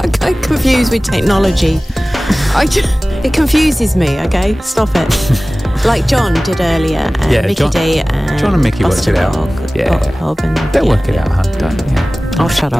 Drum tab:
CC |------------------------------------------------|x-----------------------------------------------|------------------------------------------------|------------------------------------------------|
HH |------x--------o--x--o--------x-----------x-----|------x-----------x--o--------x-----------x-----|------x-----------x--o--------x-----------x-----|------x-----------x--o--------x-----------x-x-x-|
SD |------o-----------------o-----------------------|------------------------o-----------------------|------------------------o-----------------------|------------------------o-----------------------|
T1 |------------------------------------------------|------------------------------------------------|------------------------------------------------|------------------------------------------------|
T2 |o-----o--------o-----o-----o--------o-----o-----|---------------------o-----------o--------o-----|---------------------------o-----o--------------|---------------------o-----------o--------o-----|
BD |o-----------------o-----------o-----------------|o-----------------o-----------o-----------------|o-----------------o-----------o-----------------|o-----------------o-----------o-----------------|

CC |------------------------------------------------|------------------------------------------------|------------------------------------------------|------------------------------------------------|
HH |------x--x--------x--o--------x-----------x-----|------x-----------x--o--------x-----------x-----|------x-----------x--o--------x-----------x-----|------x-----------x-----------x-----------------|
SD |------------------------o-----------------------|------------------------o-----------------------|------------------------o-----------------------|------------------------o-----------------------|
T1 |------------------------------------------------|------------------------------------------------|------------------------------------------------|------------------------------------------------|
T2 |---------------------------o-----o--------------|---------------------o-----------o--------o-----|---------------------------o-----o--------------|---------------------o-----------o--------o-----|
BD |o-----------------o-----------o-----------------|o-----------------o-----------o-----------------|o-----------------o-----------o-----------------|o-----------------o-----------o-----------------|

CC |------------------------------------------------|
HH |------x--x-----o--x--o--------x-----------x-----|
SD |------------------------o--------------------o--|
T1 |------------------------------------o--o--------|
T2 |---------------------o-----o-----o--------------|
BD |o-----------------o-----------o-----------------|